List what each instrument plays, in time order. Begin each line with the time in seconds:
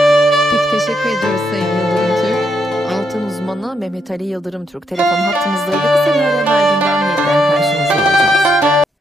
Already playing: guzheng D3, erhu D5
0.32 erhu D5
0.80 erhu D5
0.88 erhu C5
1.22 guzheng A2, erhu A4
1.61 guzheng F3
1.96 guzheng A3
2.33 guzheng C4
2.71 guzheng F4
4.97 pipa F4, erhu F5
5.33 pipa D4, erhu D5
5.70 guzheng D3, pipa D4, erhu D5
6.07 erhu C5
6.46 pipa D4, erhu D5
6.81 pipa D4, erhu D5
6.87 erhu F5
6.92 erhu D5
7.02 erhu C5
7.17 guzheng D3, pipa D4, erhu D5
7.56 erhu F5
7.90 pipa G4, erhu G5
7.98 pipa G4
8.06 pipa G4
8.14 pipa G4
8.20 pipa G4
8.28 pipa G4
8.35 pipa G4
8.45 pipa F4
8.62 guzheng D3, pipa D4, erhu D5